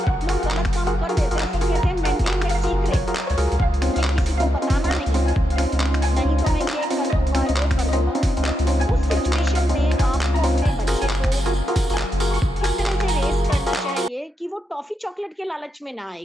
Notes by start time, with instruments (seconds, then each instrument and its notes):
Already playing: ambient pad F#3 A#4 F5 G#5
0.07 sub bass F#1, violin section F#5, kick
0.21 closed hi-hat
0.29 synth stab F4 F#4 G#4 A#4, finger snap, open hi-hat
0.43 sub bass F#1, violin section F#5, closed hi-hat
0.51 clap
0.65 finger snap, kick, closed hi-hat
0.73 open hi-hat
0.87 synth stab F4 F#4 G#4 A#4, violin section F#5, closed hi-hat
1.04 ambient pad A#5
1.09 synth stab F4 F#4 G#4 A#4, closed hi-hat
1.17 kick, open hi-hat
1.31 sub bass F#1, synth stab F4 F#4 G#4 A#4, closed hi-hat
1.39 violin section F#5, clap
1.53 sub bass F#1, closed hi-hat
1.61 synth stab F4 F#4 G#4 A#4, open hi-hat
1.75 violin section A#5, closed hi-hat
1.83 sub bass F#1, kick
1.97 closed hi-hat
2.05 synth stab F4 F#4 G#4 A#4, violin section F#5, finger snap, open hi-hat
2.19 sub bass F#1, kick, closed hi-hat
2.27 clap
2.42 finger snap, closed hi-hat
2.49 violin section F5, open hi-hat
2.63 synth stab F4 F#4 G#4 A#4, closed hi-hat
2.72 sub bass F#1
2.86 closed hi-hat
2.93 sub bass F#1, violin section C#5, kick, open hi-hat
3.08 synth stab F4 F#4 G#4 A#4, closed hi-hat
3.16 clap
3.29 sub bass C#2, violin section C#5, closed hi-hat
3.38 sub bass C#2, synth stab F4 F#4 G#4 A#4, open hi-hat
3.52 sub bass C#2, closed hi-hat
3.60 sub bass C#2, ambient pad F4, violin section F5, kick
3.74 closed hi-hat
3.82 synth stab C4 C#4 D#4 F4, ambient pad D#5, finger snap, open hi-hat
3.96 sub bass C#2, violin section F5, closed hi-hat
4.02 ambient pad C#4, clap
4.12 ambient pad C6
4.18 finger snap, kick, closed hi-hat
4.26 open hi-hat
4.40 synth stab C4 C#4 D#4 F4, violin section F5, closed hi-hat
4.62 synth stab C4 C#4 D#4 F4, closed hi-hat
4.70 kick, open hi-hat
4.84 sub bass C#2, synth stab C4 C#4 D#4 F4, closed hi-hat
4.92 violin section F5, clap
5.06 sub bass C#2, closed hi-hat
5.14 synth stab C4 C#4 D#4 F4, open hi-hat
5.28 violin section G#5, closed hi-hat
5.36 sub bass C#2, kick
5.50 closed hi-hat
5.58 synth stab C4 C#4 D#4 F4, violin section F5, finger snap, open hi-hat
5.72 sub bass C#2, closed hi-hat
5.80 clap
5.94 finger snap, closed hi-hat
6.02 violin section G#5, open hi-hat
6.16 synth stab C4 C#4 D#4 F4, closed hi-hat
6.24 sub bass C#2
6.38 closed hi-hat
6.46 sub bass C#2, violin section A#5, kick, open hi-hat
6.60 synth stab C4 C#4 D#4 F4, closed hi-hat
6.68 clap
6.82 violin section A#5, closed hi-hat
6.90 synth stab C4 C#4 D#4 F4, open hi-hat
7.05 closed hi-hat
7.12 sub bass C#2, violin section D#5, ambient pad F5, kick
7.27 closed hi-hat
7.34 synth stab C4 C#4 D#4 F4, finger snap, open hi-hat
7.49 sub bass C#2, violin section D#5, closed hi-hat
7.57 clap
7.71 finger snap, kick, closed hi-hat
7.79 open hi-hat
7.93 synth stab C4 C#4 D#4 F4, violin section D#5, closed hi-hat
8.15 synth stab C4 C#4 D#4 F4, closed hi-hat
8.23 kick, open hi-hat
8.37 sub bass C#2, synth stab C4 C#4 D#4 F4, closed hi-hat
8.45 violin section D#5, clap
8.59 sub bass C#2, closed hi-hat
8.67 synth stab C4 C#4 D#4 F4, open hi-hat
8.81 violin section G#5, closed hi-hat
8.89 sub bass C#2, kick
9.03 closed hi-hat
9.11 synth stab C4 C#4 D#4 F4, violin section D#5, finger snap, open hi-hat
9.25 sub bass C#2, closed hi-hat
9.33 clap
9.47 finger snap, closed hi-hat
9.55 violin section F5, open hi-hat
9.69 synth stab C4 C#4 D#4 F4, closed hi-hat
9.77 sub bass C#2
9.91 finger snap, closed hi-hat
9.99 sub bass G#1, synth stab C4 C#4 D#4 F4, violin section G#5, kick, open hi-hat
10.13 sub bass C#2, closed hi-hat
10.21 clap
10.35 violin section A#5, closed hi-hat
10.43 synth stab C4 C#4 D#4 F4, open hi-hat
10.58 closed hi-hat
10.65 sub bass F#1, ambient pad F#3, violin section G#5, kick, tambourine
10.80 closed hi-hat
10.84 synth stab F4 F#4 G#4 A#4, ambient pad A#4, finger snap, open hi-hat, tambourine
10.92 ambient pad G#5
11.01 sub bass F#1, violin section G#5, closed hi-hat, tambourine
11.10 clap, tambourine
11.24 finger snap, kick, closed hi-hat
11.32 open hi-hat, tambourine
11.46 synth stab F4 F#4 G#4 A#4, violin section G#5, closed hi-hat, tambourine
11.53 tambourine
11.68 synth stab F4 F#4 G#4 A#4, closed hi-hat
11.76 kick, open hi-hat, tambourine
11.90 sub bass F#1, synth stab F4 F#4 G#4 A#4, closed hi-hat, tambourine
11.98 violin section G#5, clap, tambourine
12.12 sub bass F#1, closed hi-hat
12.20 synth stab F4 F#4 G#4 A#4, open hi-hat, tambourine
12.34 violin section C#6, closed hi-hat, tambourine
12.42 sub bass F#1, kick, tambourine
12.56 closed hi-hat
12.64 synth stab F4 F#4 G#4 A#4, violin section G#5, finger snap, open hi-hat, tambourine
12.78 sub bass F#1, closed hi-hat, tambourine
12.86 clap
13.00 finger snap, closed hi-hat
13.08 violin section A#5, open hi-hat, tambourine
13.22 synth stab F4 F#4 G#4 A#4, closed hi-hat, tambourine
13.30 sub bass F#1, tambourine
13.44 closed hi-hat
13.52 sub bass F#1, violin section C#6, kick, open hi-hat, tambourine
13.66 synth stab F4 F#4 G#4 A#4, closed hi-hat, tambourine
13.74 clap, tambourine
13.88 violin section C#6, closed hi-hat
13.96 synth stab F4 F#4 G#4 A#4, open hi-hat, tambourine